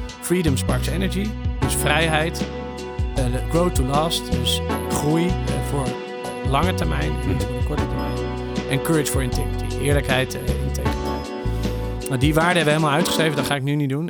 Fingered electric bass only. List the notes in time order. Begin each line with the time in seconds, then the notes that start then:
0.47 F#2
0.67 B1
1.63 C#2
3.16 A1
4.32 E2
5.29 B1
6.63 F#2
6.83 B1
7.79 B1
9.32 F#1
10.47 C#2
11.45 A1